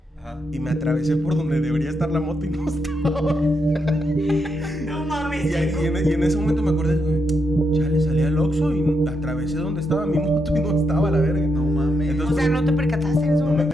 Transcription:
X:1
M:4/4
L:1/16
Q:"Swing 16ths" 1/4=70
K:Cm
V:1 name="Tine electric piano"
z3 [E,DB]6 [E,DB] z4 [E,DB] [E,Dd]- | [E,Dd]3 [E,DG] z4 z [E,DB]3 [E,DB] z [E,DB]2- | [E,DB]3 [E,DB]6 [E,DB] z4 [E,DB] [E,Dd]- | [E,Dd]3 [E,DG] z4 z [E,DB]3 z [E,Dd]2 [E,Dd] |]
V:2 name="Ambient pad" clef=bass
[C,,E,DB]16- | [C,,E,DB]16- | [C,,E,DB]16- | [C,,E,DB]16 |]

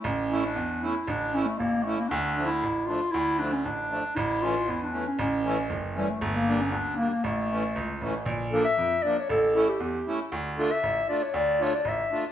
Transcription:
X:1
M:2/4
L:1/16
Q:1/4=117
K:none
V:1 name="Clarinet"
^C3 D3 E2 | D2 ^C A, _B,2 A, B, | D3 E3 F2 | E2 D ^C D4 |
E2 F2 E D2 ^C | ^C4 z2 G, A,- | A, _B,2 ^C D2 B, B, | A,6 z2 |
z2 A e3 d ^c | A2 A G G3 z | z2 A e3 d ^c | d2 ^c d e3 z |]
V:2 name="Accordion"
z2 [A,^CE] z3 [A,CE] z | z2 [A,^CE] z3 [A,CE] z | z2 [F,A,D] z3 [F,A,D] z | z2 [F,A,D] z3 [F,A,D] z |
z2 [E,A,^C] z3 [E,A,C] z | z2 [E,A,^C] z3 [E,A,C] z | z2 [G,_B,D] z3 [G,B,D] z | z2 [E,A,^C] z3 [E,A,C] z |
z2 [F,_B,D] z3 [F,B,D] z | z2 [A,^CE] z3 [A,CE] z | z2 [A,DF] z3 [A,DF] z | z2 [A,DF] z3 [A,DF] z |]
V:3 name="Grand piano" clef=bass
A,,,4 E,,4 | A,,,4 A,,,4 | D,,4 A,,,4 | D,,4 A,,,4 |
A,,,4 E,,4 | A,,,4 ^F,,,4 | G,,,4 D,,4 | A,,,4 ^C,,2 A,,,2 |
_B,,,4 F,,2 z2 | A,,,4 E,,2 z2 | D,,4 A,,,2 z2 | D,,4 A,,,2 z2 |]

